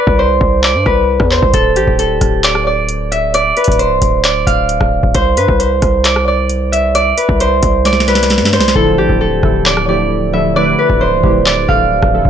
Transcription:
Already playing: B4 D5
0.07 C2, kick
0.19 C5
0.41 C2, kick
0.63 D5, clap
0.75 G2
0.86 C2 B4, kick, cross-stick
1.20 E2, kick, cross-stick
1.31 C5, clap
1.42 C2, kick
1.54 D1 A4, kick, closed hi-hat
1.76 A1 G4, closed hi-hat
1.87 D1, kick
1.99 A4, closed hi-hat
2.21 D1, kick, cross-stick, closed hi-hat
2.44 D5, clap, closed hi-hat
2.55 cross-stick
2.67 D5
2.89 closed hi-hat
3.12 E5, closed hi-hat
3.34 D5, closed hi-hat
3.57 B4, closed hi-hat
3.64 D1, kick, closed hi-hat
3.72 closed hi-hat
3.79 C5, closed hi-hat
3.90 C1
4.02 D1, kick, closed hi-hat
4.24 D5, clap, closed hi-hat
4.47 D1 F5, kick, closed hi-hat
4.69 closed hi-hat
4.81 D1, kick, cross-stick
5.03 D1, kick
5.14 C2 C5, kick, closed hi-hat
5.37 G2 B4, closed hi-hat
5.48 C2, kick
5.59 C5, closed hi-hat
5.82 C2, kick, cross-stick, closed hi-hat
6.05 D5, clap, closed hi-hat
6.16 cross-stick
6.28 D5
6.50 closed hi-hat
6.72 E5, closed hi-hat
6.95 D5, closed hi-hat
7.17 B4, closed hi-hat
7.29 C2, kick
7.40 C5, closed hi-hat
7.63 C2, kick, closed hi-hat
7.85 D5, snare, closed hi-hat
7.93 snare
8.00 snare
8.08 B4, snare, closed hi-hat
8.15 snare, closed hi-hat
8.23 snare, closed hi-hat
8.30 snare, closed hi-hat
8.38 G2, snare
8.45 snare
8.53 C5, snare
8.59 C2, snare
8.68 snare
8.75 D1 D3 F3 A3 E4 A4, kick
8.98 A1 G4
9.09 D1, kick
9.21 A4
9.43 D1 D3 F3 A3 E4 A4, kick, cross-stick
9.66 D5, clap
9.77 cross-stick
9.87 D3 F3 A3 E4 G4 D5
10.32 D3 F3 A3 E4 A4 E5
10.56 D3 F3 A3 E4 B4 D5
10.79 B4
10.90 D1, kick
11.01 C5
11.12 C1
11.23 D1 D3 F3 A3 E4 G4, kick
11.46 D5, clap
11.67 D1 D3 E3 F3 A3 A4 F5, kick
12.03 D1, kick, cross-stick
12.13 D3 F3 A3 E4 A4
12.25 D1, kick

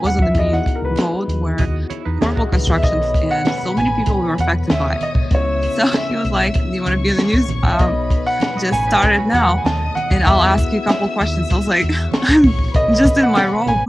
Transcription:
Already playing: B2 A3 C#4 D#4 F#4 B4
0.04 D#2 F#5, closed hi-hat, high conga
0.19 E5, kick
0.34 E2 B3 D#4 E4 F#4 G#4, kick, closed hi-hat
0.39 D#5
0.53 F#5, snare
0.66 kick, closed hi-hat, muted conga
0.75 A#4
0.82 C#2 B4
0.96 snare, closed hi-hat, high conga
1.13 muted fingered electric bass stroke
1.28 D#2, closed hi-hat
1.58 D#2 F#4 D#5, kick, closed hi-hat, muted conga, low conga
1.90 E4 C#5, muted fingered electric bass stroke, closed hi-hat, muted conga
2.05 E2 D#4 B4
2.21 D#2 B3 G#4 E5, snare, closed hi-hat, high conga
2.36 F#4 D#5, kick
2.52 C#2 D#4 B4, kick, open hi-hat, high conga
2.67 D#2 B3 G#4, kick
2.77 E5
2.83 B1 B2 D#3 B3 A4 B4 C5 D#5 B5, kick, closed hi-hat
2.93 C#5
3.01 snare
3.14 kick, closed hi-hat
3.31 F#5
3.45 snare, closed hi-hat, high conga
3.62 muted fingered electric bass stroke
3.76 A1 G#5, closed hi-hat, low conga
4.06 kick, closed hi-hat, muted conga, low conga
4.23 muted fingered electric bass stroke
4.38 E2 F#5, closed hi-hat, muted conga
4.69 D#2 C#5 E5 D#6, snare, closed hi-hat, high conga
5.01 D#5, closed hi-hat, high conga
5.15 C2, kick
5.29 C#2 C#3 B3 C#4 E4 C5 E5 E6, kick, closed hi-hat
5.35 C#5
5.39 C#5
5.62 closed hi-hat, muted conga
5.93 E5, snare, closed hi-hat, high conga
6.09 muted fingered electric bass stroke
6.24 B1, closed hi-hat
6.54 kick, closed hi-hat, muted conga
6.71 muted fingered electric bass stroke
6.85 C#2 C#5 C#6, closed hi-hat, muted conga
7.17 snare, closed hi-hat, high conga
7.34 kick
7.48 A#1, closed hi-hat, high conga
7.64 kick
7.72 E5
7.78 B1 B2 B3 D#4 A4 B4 C#5 D#5 B5, kick, closed hi-hat
8.10 kick, closed hi-hat, muted conga
8.26 F#5
8.40 snare, closed hi-hat, high conga
8.57 F#4 D#5, muted fingered electric bass stroke
8.72 A1 C#5 G#5, closed hi-hat, low conga
8.87 D#4 B4
9.02 C#4 A4, kick, closed hi-hat, muted conga, low conga
9.18 A3 F#4, muted fingered electric bass stroke
9.33 E2 F#5, closed hi-hat, muted conga
9.58 G#5
9.64 D#2 D#5 A5 D#6, snare, closed hi-hat, high conga
9.95 F#5, closed hi-hat, high conga
10.11 D#2, kick
10.26 E2 B3 E4 F#4 G#4 E5 F#5 E6, kick, closed hi-hat
10.44 snare
10.58 kick, closed hi-hat
10.88 E5, snare, closed hi-hat, high conga
11.05 muted fingered electric bass stroke
11.21 D#2, closed hi-hat
11.50 kick, closed hi-hat, muted conga
11.67 muted fingered electric bass stroke
11.82 E2, closed hi-hat, muted conga
12.12 C#5 C#6, snare, closed hi-hat, high conga
12.29 kick
12.43 A#1, kick, open hi-hat, high conga
12.59 kick
12.74 B1 B2 D#3 B3 A4 B4 C#5 D#5 B5, kick, closed hi-hat
12.91 snare
13.05 kick, closed hi-hat, muted conga
13.23 F#5
13.35 snare, closed hi-hat, high conga
13.53 muted fingered electric bass stroke
13.66 A1 G#5, closed hi-hat, low conga

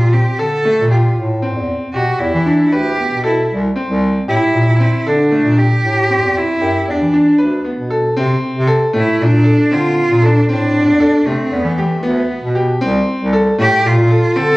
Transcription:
Already playing: F4
0.00 A#2
0.13 C4 G4
0.38 D3 A4
0.65 A3
0.79 A#2
0.91 F4 G4
1.17 A2
1.42 C4
1.56 E2
1.94 B2 F#4 G4
2.19 E2 E4
2.34 E3
2.46 D4
2.72 D2 G4 B4
2.98 B3
3.11 B2
3.24 E4 A4
3.50 C2
3.76 C4
3.89 C2
4.28 A2 E4 G4
4.53 A#2
4.66 A#2
4.80 C4
5.05 D3 D4 A4
5.32 A3
5.44 A#2
5.58 G4
5.83 A2
6.10 C4
6.22 E2
6.37 E4
6.61 F#2 G4
6.88 E2 D4
7.01 E3
7.14 D4
7.38 D2 B4
7.65 B3
7.78 B2
7.90 A4
8.17 C3 C4
8.56 C3
8.67 A4
8.93 A2 A3 E4
9.20 A#2 D4
9.33 A#2
9.44 A4
9.71 D3 C4 F4
10.10 A#2
10.22 D4 A4
10.49 A2 C4 D4
10.88 E2
11.00 A4
11.26 C3 A3 C4
11.52 E2 B3
11.64 E3
11.78 A3 G4
12.03 D2 B3
12.42 B2
12.55 G4
12.81 C2 C4
13.21 C2
13.33 A4
13.58 A2 A3 G4
13.85 A#2 F4
13.97 A#2
14.11 A4
14.36 D3 C4 A4

